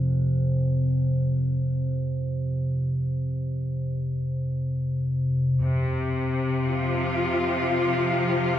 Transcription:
0.00 5.63 F2 medium
0.00 5.63 C3 medium
0.00 5.63 C5 medium
5.61 8.59 F2 medium
5.61 8.59 C3 medium
6.64 8.59 F4 medium
6.72 8.59 F3 medium

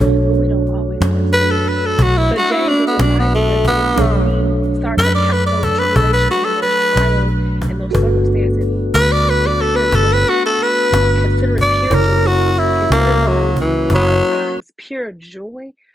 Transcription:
0.00 0.96 B1 loud
0.00 3.94 A3 medium
0.00 3.93 D4 medium
0.00 3.94 D4 medium
0.00 3.94 F#4 medium
0.00 3.93 A4 medium
0.00 3.94 C#5 medium
0.00 cajon bass loud
0.34 cajon slap soft
0.67 cajon slap soft
1.01 1.95 F#2 medium
1.01 cajon slap loud
1.32 1.52 B4 loud
1.32 cajon slap soft
1.51 1.69 A4 medium
1.66 1.87 B4 medium
1.66 cajon slap soft
1.86 2.04 A4 medium
1.99 2.29 B1 medium
1.99 cajon bass loud
2.03 2.19 F#4 medium
2.17 2.32 E4 medium
2.32 cajon slap soft
2.37 2.53 F#4 medium
2.51 2.70 E4 medium
2.65 2.82 D4 loud
2.65 cajon slap soft
2.87 3.03 B3 medium
2.99 3.94 B1 medium
2.99 3.16 D4 medium
2.99 cajon slap loud
3.19 3.33 B3 medium
3.32 3.65 A3 medium
3.32 cajon slap soft
3.65 4.30 B3 loud
3.65 cajon bass medium
3.65 cajon slap soft
3.96 4.93 B1 medium
3.96 7.91 F#3 medium
3.96 7.91 A3 medium
3.96 7.90 D4 soft
3.96 7.91 D4 medium
3.96 7.90 A4 soft
3.96 7.91 C#5 medium
3.96 cajon bass loud
4.31 cajon slap soft
4.63 cajon slap soft
4.66 cajon slap soft
4.97 5.92 F#2 medium
4.97 5.13 B4 loud
4.97 cajon slap loud
5.15 5.34 D5 medium
5.31 5.46 B4 medium
5.31 cajon slap soft
5.46 5.65 D5 medium
5.63 5.80 A4 medium
5.63 cajon bass medium
5.79 5.97 B4 medium
5.96 6.26 B1 medium
5.96 6.11 A4 medium
5.96 cajon bass loud
6.13 6.28 B4 medium
6.29 6.46 F#4 medium
6.29 cajon slap soft
6.45 6.61 A4 medium
6.62 7.26 B4 medium
6.62 cajon slap soft
6.96 7.91 B1 medium
6.96 cajon slap loud
7.28 cajon slap soft
7.62 cajon bass medium
7.91 8.90 G1 medium
7.91 11.88 A3 medium
7.91 11.87 B3 medium
7.91 11.87 D4 medium
7.91 11.86 F#4 medium
7.91 11.87 F#4 medium
7.91 11.87 A4 medium
7.91 11.87 B4 medium
7.91 cajon bass loud
8.28 cajon slap soft
8.61 cajon slap soft
8.63 cajon slap soft
8.94 9.89 D2 medium
8.94 9.13 B4 loud
8.94 cajon slap loud
9.12 9.31 D5 medium
9.26 9.48 B4 medium
9.26 cajon slap soft
9.46 9.63 D5 medium
9.59 9.77 A4 medium
9.59 cajon slap soft
9.76 9.96 B4 medium
9.92 10.23 G1 medium
9.92 10.14 A4 medium
9.92 cajon bass loud
10.13 10.31 B4 medium
10.25 10.43 F#4 medium
10.25 cajon slap soft
10.46 10.64 A4 medium
10.58 cajon slap soft
10.63 11.25 B4 loud
10.92 11.88 G1 medium
10.92 cajon slap loud
11.25 cajon slap soft
11.58 11.96 D5 medium
11.58 cajon bass medium
11.58 cajon slap soft
11.90 12.86 F#1 medium
11.90 14.60 A#3 medium
11.90 14.60 C#4 medium
11.90 14.60 E4 soft
11.90 14.60 E4 medium
11.90 14.60 F#4 medium
11.90 14.60 A#4 soft
11.90 12.28 A#4 medium
11.90 14.60 C#5 medium
11.90 cajon bass loud
12.23 12.60 F#4 medium
12.23 cajon slap soft
12.57 12.90 E4 loud
12.57 cajon slap soft
12.90 13.86 C#2 medium
12.90 13.29 A#3 medium
12.90 cajon slap loud
13.23 13.58 F#3 medium
13.23 cajon slap soft
13.57 13.91 E3 medium
13.57 cajon bass medium
13.90 14.20 F#1 medium
13.90 cajon bass loud
13.95 14.57 F#3 loud
14.57 cajon slap soft

